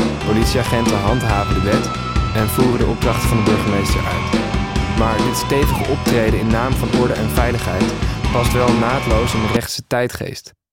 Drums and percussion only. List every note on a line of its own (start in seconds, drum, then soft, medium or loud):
0.21 ride medium
0.42 kick loud
0.42 ride medium
0.64 ride medium
0.86 snare loud
0.86 ride medium
0.97 snare soft
1.07 kick medium
1.07 ride medium
1.29 kick medium
1.29 ride medium
1.51 kick medium
1.51 ride medium
1.62 snare soft
1.72 snare loud
1.72 ride medium
1.94 ride medium
2.16 kick loud
2.16 ride medium
2.38 ride medium
2.59 snare loud
2.59 ride medium
2.71 snare soft
2.81 kick medium
2.81 ride medium
3.03 kick medium
3.03 ride medium
3.24 kick medium
3.24 ride medium
3.46 snare loud
3.46 ride medium
3.67 ride medium
3.89 kick loud
3.89 ride medium
4.11 ride medium
4.33 snare loud
4.33 ride medium
4.54 kick medium
4.54 ride medium
4.75 kick medium
4.75 ride medium
4.97 kick medium
4.97 ride medium
5.09 snare soft
5.19 snare loud
5.19 ride medium
5.40 ride medium
5.62 kick loud
5.62 ride medium
5.84 ride medium
6.06 snare loud
6.06 ride medium
6.28 kick medium
6.28 ride medium
6.50 kick medium
6.50 ride medium
6.72 kick medium
6.72 ride medium
6.83 snare soft
6.93 snare loud
6.93 ride medium
7.15 ride medium
7.37 kick loud
7.37 ride medium
7.59 ride medium
7.80 snare loud
7.80 ride medium
8.02 kick medium
8.02 ride medium
8.24 kick medium
8.24 ride medium
8.46 kick medium
8.46 ride medium
8.58 snare soft
8.68 snare loud
8.68 ride medium
8.89 ride medium
9.10 kick loud
9.10 ride medium
9.32 ride medium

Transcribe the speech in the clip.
Politieagenten handhaven de wet en voeren de opdrachten van de burgemeester uit. Maar dit stevige optreden in naam van orde en veiligheid past wel naadloos in de rechtse tijdgeest,